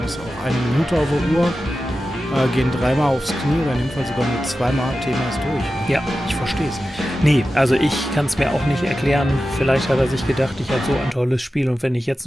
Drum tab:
HH |o---o---o---o---|o---o---o---o---|o---o---o---o---|o---o---o---o---|
SD |----oo------o---|----o-------o---|----o-------o---|----o-------o---|
T2 |----------------|----------------|----------------|----------------|
FT |----------------|----------------|----------------|----------------|
BD |o-------o-o---o-|o-----o-o-----o-|o-------o-o---o-|o-----o-o-----o-|

HH |o---o---o-------|o---o---o---o---|
SD |----o-------o---|----o-------o---|
T2 |-------------o--|----------------|
FT |---------------o|----------------|
BD |o-------o-o---o-|o-o---o-o-----o-|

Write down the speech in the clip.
aus auch eine Minute auf der Uhr äh, gehen dreimal aufs Knie oder in dem Fall sogar nur zweimal, Thema ist durch. Ne? Ja. Ich verstehe es nicht. Nee, also ich kann es mir auch nicht erklären. Vielleicht hat er sich gedacht, ich habe so ein tolles Spiel und wenn ich jetzt